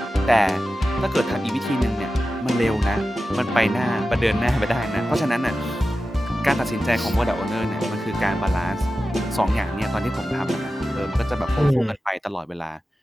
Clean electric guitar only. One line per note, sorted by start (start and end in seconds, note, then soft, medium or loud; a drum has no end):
0.14 0.31 G3 medium
0.14 0.30 C4 medium
0.14 0.30 F4 medium
0.14 0.29 G4 medium
0.31 muted clean electric guitar stroke medium
0.48 muted clean electric guitar stroke soft
0.80 1.02 G3 medium
0.80 1.03 C4 loud
0.80 1.03 F4 loud
0.80 1.03 G4 loud
1.13 1.35 G3 medium
1.13 1.36 C4 medium
1.13 1.36 F4 medium
1.13 1.36 G4 loud
1.64 1.86 G3 medium
1.64 1.86 C4 medium
1.64 1.86 F4 medium
1.64 1.86 G4 medium
1.98 2.13 G3 medium
1.98 2.14 C4 medium
1.98 2.14 F4 medium
1.98 2.14 G4 medium
2.14 2.36 G3 medium
2.14 2.36 C4 medium
2.14 2.36 F4 loud
2.14 2.37 G4 medium
2.48 2.69 G3 medium
2.48 2.69 C4 medium
2.48 2.70 F4 medium
2.48 2.70 G4 medium
2.81 2.98 G3 medium
2.81 2.98 C4 medium
2.81 2.98 F4 medium
2.81 2.97 G4 loud
2.98 muted clean electric guitar stroke soft
3.16 muted clean electric guitar stroke soft
3.47 3.69 G3 medium
3.47 3.69 C4 medium
3.47 3.69 F4 loud
3.47 3.69 G4 loud
3.82 4.03 G3 medium
3.82 4.03 C4 medium
3.82 4.03 F4 medium
3.82 4.04 G4 medium
4.31 4.47 G3 medium
4.31 4.48 C4 medium
4.31 4.48 F4 medium
4.31 4.48 G4 loud
4.46 5.45 A#2 medium
4.46 5.49 F3 medium
4.46 5.49 A3 medium
4.46 5.46 D4 medium
4.51 5.47 F4 medium
5.47 6.45 A#2 medium
5.47 6.46 F3 medium
5.47 6.46 A3 medium
5.47 6.46 D4 medium
5.47 6.45 F4 medium
6.47 7.11 A#2 medium
6.47 7.12 F3 medium
6.47 7.13 A3 medium
6.47 7.13 D4 medium
6.47 7.14 F4 medium
7.12 8.11 A2 medium
7.12 8.12 F3 medium
7.12 8.15 G3 medium
7.12 8.13 C4 loud
7.16 8.12 F4 medium
8.13 9.11 A2 medium
8.13 9.13 F3 medium
8.13 9.14 G3 medium
8.13 9.15 C4 medium
8.13 9.12 F4 medium
9.13 9.45 A2 medium
9.13 9.45 F3 medium
9.13 9.47 G3 medium
9.13 9.47 C4 medium
9.13 9.47 F4 medium
9.46 10.45 C3 medium
9.46 10.47 G3 medium
9.46 10.48 C4 medium
9.46 10.46 D4 medium
9.46 10.49 G4 medium
10.46 11.45 C3 medium
10.46 11.45 G3 medium
10.46 11.46 C4 medium
10.46 11.47 D4 medium
10.46 11.46 G4 medium
11.47 11.70 C3 medium
11.47 11.70 G3 medium
11.47 11.70 C4 medium
11.47 11.70 D4 medium
11.47 11.70 G4 medium